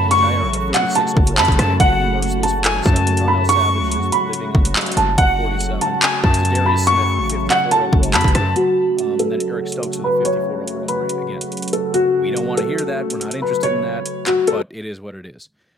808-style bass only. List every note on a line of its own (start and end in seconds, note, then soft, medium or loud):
0.00 0.44 F#2 loud
0.43 0.73 A1 loud
1.17 1.39 F#1 loud
1.38 1.48 F#2 loud
1.48 1.58 F#1 loud
1.59 1.79 F#2 loud
1.80 2.82 F#1 loud
2.86 3.82 F#2 loud
3.81 3.98 C#2 loud
3.97 4.12 F#2 medium
4.55 4.75 F#1 loud
4.97 5.17 F#1 loud
5.18 5.79 F#1 loud
6.24 7.20 F#2 loud
7.19 7.49 A1 loud
7.93 8.15 F#1 loud
8.14 8.24 F#2 loud
8.24 8.34 F#1 loud
8.35 8.55 F#2 loud